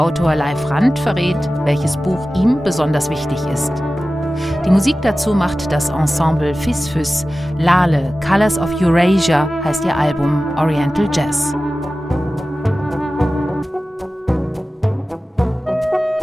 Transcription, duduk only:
0, 0, Header, 1, 2, 480
1, 0, Start_track
1, 0, Tempo, 1071429
1, 1768, Time_signature, 4, 2, 24, 8
1, 6105, End_track
2, 0, Start_track
2, 0, Title_t, "Duduk"
2, 0, Program_c, 0, 69
2, 324, Note_on_c, 0, 62, 79
2, 809, Note_on_c, 0, 60, 73
2, 815, Note_off_c, 0, 62, 0
2, 1288, Note_off_c, 0, 60, 0
2, 1294, Note_on_c, 0, 62, 85
2, 1772, Note_on_c, 0, 64, 104
2, 1779, Note_off_c, 0, 62, 0
2, 2129, Note_off_c, 0, 64, 0
2, 2247, Note_on_c, 0, 62, 78
2, 3189, Note_off_c, 0, 62, 0
2, 3683, Note_on_c, 0, 64, 113
2, 4637, Note_on_c, 0, 62, 88
2, 4644, Note_off_c, 0, 64, 0
2, 5482, Note_off_c, 0, 62, 0
2, 5600, Note_on_c, 0, 62, 90
2, 6105, Note_off_c, 0, 62, 0
2, 6105, End_track
0, 0, End_of_file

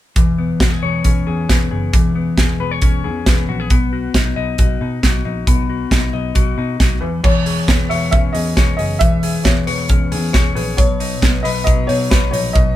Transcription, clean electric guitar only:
0, 0, Header, 1, 2, 480
1, 0, Start_track
1, 0, Tempo, 442804
1, 178, Time_signature, 4, 2, 24, 8
1, 13825, End_track
2, 0, Start_track
2, 0, Title_t, "Clean electric guitar"
2, 0, Program_c, 0, 27
2, 177, Note_on_c, 0, 52, 72
2, 416, Note_on_c, 0, 59, 48
2, 654, Note_on_c, 0, 66, 51
2, 777, Note_off_c, 0, 66, 0
2, 777, Note_on_c, 0, 68, 49
2, 895, Note_on_c, 0, 73, 64
2, 1131, Note_on_c, 0, 61, 59
2, 1362, Note_off_c, 0, 68, 0
2, 1375, Note_on_c, 0, 68, 57
2, 1613, Note_off_c, 0, 59, 0
2, 1617, Note_on_c, 0, 59, 51
2, 1843, Note_off_c, 0, 68, 0
2, 1856, Note_on_c, 0, 68, 47
2, 2080, Note_off_c, 0, 52, 0
2, 2093, Note_on_c, 0, 52, 72
2, 2330, Note_off_c, 0, 59, 0
2, 2335, Note_on_c, 0, 59, 52
2, 2566, Note_off_c, 0, 68, 0
2, 2579, Note_on_c, 0, 68, 49
2, 2815, Note_off_c, 0, 73, 0
2, 2819, Note_on_c, 0, 71, 58
2, 2942, Note_off_c, 0, 71, 0
2, 2942, Note_on_c, 0, 73, 45
2, 3047, Note_off_c, 0, 61, 0
2, 3060, Note_on_c, 0, 61, 68
2, 3285, Note_off_c, 0, 68, 0
2, 3298, Note_on_c, 0, 68, 61
2, 3534, Note_off_c, 0, 59, 0
2, 3538, Note_on_c, 0, 59, 54
2, 3777, Note_off_c, 0, 68, 0
2, 3782, Note_on_c, 0, 66, 52
2, 3900, Note_off_c, 0, 66, 0
2, 3900, Note_on_c, 0, 68, 41
2, 4013, Note_off_c, 0, 61, 0
2, 4015, Note_off_c, 0, 52, 0
2, 4017, Note_off_c, 0, 59, 0
2, 4017, Note_on_c, 0, 59, 72
2, 4067, Note_off_c, 0, 68, 0
2, 4068, Note_off_c, 0, 73, 0
2, 4257, Note_on_c, 0, 66, 55
2, 4492, Note_on_c, 0, 63, 61
2, 4730, Note_on_c, 0, 75, 63
2, 4960, Note_off_c, 0, 66, 0
2, 4973, Note_on_c, 0, 66, 65
2, 5201, Note_off_c, 0, 63, 0
2, 5214, Note_on_c, 0, 63, 55
2, 5439, Note_off_c, 0, 66, 0
2, 5452, Note_on_c, 0, 66, 53
2, 5680, Note_off_c, 0, 63, 0
2, 5693, Note_on_c, 0, 63, 54
2, 5929, Note_off_c, 0, 59, 0
2, 5933, Note_on_c, 0, 59, 76
2, 6161, Note_off_c, 0, 66, 0
2, 6174, Note_on_c, 0, 66, 53
2, 6401, Note_off_c, 0, 63, 0
2, 6414, Note_on_c, 0, 63, 56
2, 6637, Note_off_c, 0, 75, 0
2, 6650, Note_on_c, 0, 75, 57
2, 6871, Note_off_c, 0, 66, 0
2, 6884, Note_on_c, 0, 66, 69
2, 7117, Note_off_c, 0, 63, 0
2, 7130, Note_on_c, 0, 63, 60
2, 7354, Note_off_c, 0, 66, 0
2, 7367, Note_on_c, 0, 66, 51
2, 7605, Note_on_c, 0, 52, 70
2, 7657, Note_off_c, 0, 66, 0
2, 7657, Note_off_c, 0, 75, 0
2, 7658, Note_off_c, 0, 63, 0
2, 7839, Note_off_c, 0, 52, 0
2, 7843, Note_on_c, 0, 52, 73
2, 8087, Note_on_c, 0, 68, 52
2, 8325, Note_off_c, 0, 59, 0
2, 8325, Note_on_c, 0, 59, 56
2, 8564, Note_on_c, 0, 73, 66
2, 8806, Note_on_c, 0, 61, 67
2, 9034, Note_off_c, 0, 68, 0
2, 9047, Note_on_c, 0, 68, 57
2, 9274, Note_off_c, 0, 73, 0
2, 9287, Note_on_c, 0, 73, 59
2, 9514, Note_off_c, 0, 68, 0
2, 9527, Note_on_c, 0, 68, 50
2, 9756, Note_off_c, 0, 52, 0
2, 9769, Note_on_c, 0, 52, 68
2, 9996, Note_off_c, 0, 68, 0
2, 10009, Note_on_c, 0, 68, 50
2, 10240, Note_off_c, 0, 59, 0
2, 10244, Note_on_c, 0, 59, 55
2, 10471, Note_off_c, 0, 73, 0
2, 10484, Note_on_c, 0, 73, 60
2, 10712, Note_off_c, 0, 61, 0
2, 10725, Note_on_c, 0, 61, 62
2, 10954, Note_off_c, 0, 68, 0
2, 10967, Note_on_c, 0, 68, 63
2, 11187, Note_off_c, 0, 73, 0
2, 11200, Note_on_c, 0, 73, 56
2, 11428, Note_off_c, 0, 68, 0
2, 11441, Note_on_c, 0, 68, 56
2, 11679, Note_off_c, 0, 52, 0
2, 11683, Note_on_c, 0, 47, 85
2, 11733, Note_off_c, 0, 68, 0
2, 11733, Note_off_c, 0, 73, 0
2, 11736, Note_off_c, 0, 61, 0
2, 11924, Note_on_c, 0, 63, 52
2, 12156, Note_off_c, 0, 59, 0
2, 12160, Note_on_c, 0, 59, 57
2, 12405, Note_on_c, 0, 71, 65
2, 12643, Note_on_c, 0, 54, 66
2, 12871, Note_off_c, 0, 63, 0
2, 12884, Note_on_c, 0, 63, 52
2, 13108, Note_off_c, 0, 71, 0
2, 13121, Note_on_c, 0, 71, 62
2, 13347, Note_off_c, 0, 63, 0
2, 13360, Note_on_c, 0, 63, 55
2, 13593, Note_off_c, 0, 47, 0
2, 13606, Note_on_c, 0, 47, 76
2, 13825, Note_off_c, 0, 47, 0
2, 13825, Note_off_c, 0, 54, 0
2, 13825, Note_off_c, 0, 59, 0
2, 13825, Note_off_c, 0, 63, 0
2, 13825, Note_off_c, 0, 71, 0
2, 13825, End_track
0, 0, End_of_file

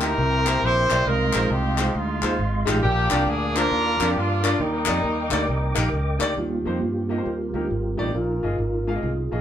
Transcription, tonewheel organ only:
0, 0, Header, 1, 2, 480
1, 0, Start_track
1, 0, Key_signature, -3, "major"
1, 0, Tempo, 442804
1, 1149, Time_signature, 4, 2, 24, 8
1, 10198, End_track
2, 0, Start_track
2, 0, Title_t, "Tonewheel organ"
2, 0, Program_c, 0, 16
2, 0, Note_on_c, 0, 70, 65
2, 0, Note_on_c, 0, 75, 56
2, 0, Note_on_c, 0, 79, 56
2, 0, Note_on_c, 0, 84, 81
2, 185, Note_off_c, 0, 75, 0
2, 187, Note_off_c, 0, 84, 0
2, 197, Note_on_c, 0, 76, 55
2, 200, Note_on_c, 0, 84, 67
2, 1132, Note_off_c, 0, 70, 0
2, 1133, Note_off_c, 0, 79, 0
2, 1133, Note_on_c, 0, 77, 58
2, 1139, Note_on_c, 0, 75, 60
2, 1140, Note_on_c, 0, 56, 64
2, 1142, Note_off_c, 0, 76, 0
2, 3040, Note_off_c, 0, 75, 0
2, 3040, Note_off_c, 0, 84, 0
2, 3041, Note_off_c, 0, 56, 0
2, 3057, Note_on_c, 0, 74, 63
2, 3060, Note_on_c, 0, 70, 68
2, 3061, Note_on_c, 0, 86, 77
2, 4935, Note_off_c, 0, 77, 0
2, 4959, Note_off_c, 0, 74, 0
2, 4960, Note_off_c, 0, 86, 0
2, 4971, Note_on_c, 0, 75, 63
2, 4981, Note_on_c, 0, 79, 64
2, 4983, Note_on_c, 0, 86, 77
2, 6862, Note_off_c, 0, 70, 0
2, 6878, Note_off_c, 0, 75, 0
2, 6883, Note_off_c, 0, 79, 0
2, 6884, Note_off_c, 0, 86, 0
2, 6901, Note_on_c, 0, 55, 48
2, 6914, Note_on_c, 0, 67, 80
2, 6916, Note_on_c, 0, 60, 58
2, 6919, Note_on_c, 0, 58, 58
2, 6919, Note_on_c, 0, 65, 49
2, 7830, Note_off_c, 0, 58, 0
2, 7861, Note_off_c, 0, 67, 0
2, 7862, Note_on_c, 0, 70, 81
2, 7874, Note_on_c, 0, 67, 58
2, 8784, Note_off_c, 0, 70, 0
2, 8785, Note_off_c, 0, 55, 0
2, 8790, Note_off_c, 0, 67, 0
2, 8793, Note_off_c, 0, 60, 0
2, 8794, Note_off_c, 0, 65, 0
2, 8828, Note_on_c, 0, 70, 94
2, 8848, Note_on_c, 0, 63, 63
2, 8849, Note_on_c, 0, 65, 65
2, 9617, Note_off_c, 0, 63, 0
2, 9618, Note_on_c, 0, 56, 47
2, 9624, Note_on_c, 0, 60, 44
2, 9630, Note_on_c, 0, 63, 56
2, 9760, Note_off_c, 0, 65, 0
2, 9788, Note_off_c, 0, 63, 0
2, 9789, Note_on_c, 0, 68, 61
2, 9800, Note_on_c, 0, 65, 50
2, 9801, Note_on_c, 0, 63, 44
2, 9822, Note_off_c, 0, 70, 0
2, 9901, Note_off_c, 0, 56, 0
2, 9904, Note_off_c, 0, 60, 0
2, 10198, Note_off_c, 0, 63, 0
2, 10198, Note_off_c, 0, 65, 0
2, 10198, Note_off_c, 0, 68, 0
2, 10198, End_track
0, 0, End_of_file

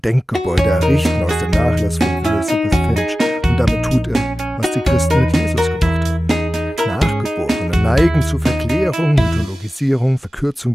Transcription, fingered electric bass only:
0, 0, Header, 1, 2, 480
1, 0, Start_track
1, 0, Tempo, 478469
1, 581, Time_signature, 9, 3, 24, 8
1, 10756, End_track
2, 0, Start_track
2, 0, Title_t, "Fingered electric bass"
2, 0, Program_c, 0, 33
2, 578, Note_on_c, 0, 40, 79
2, 1434, Note_off_c, 0, 40, 0
2, 1537, Note_on_c, 0, 40, 82
2, 2392, Note_off_c, 0, 40, 0
2, 2736, Note_on_c, 0, 40, 93
2, 2949, Note_off_c, 0, 40, 0
2, 3450, Note_on_c, 0, 40, 79
2, 3665, Note_off_c, 0, 40, 0
2, 3691, Note_on_c, 0, 34, 79
2, 4544, Note_off_c, 0, 34, 0
2, 4881, Note_on_c, 0, 40, 92
2, 5738, Note_off_c, 0, 40, 0
2, 5836, Note_on_c, 0, 40, 85
2, 6695, Note_off_c, 0, 40, 0
2, 7041, Note_on_c, 0, 44, 93
2, 7257, Note_off_c, 0, 44, 0
2, 7763, Note_on_c, 0, 40, 75
2, 7979, Note_off_c, 0, 40, 0
2, 8004, Note_on_c, 0, 39, 72
2, 8865, Note_off_c, 0, 39, 0
2, 9208, Note_on_c, 0, 40, 80
2, 9434, Note_off_c, 0, 40, 0
2, 10756, End_track
0, 0, End_of_file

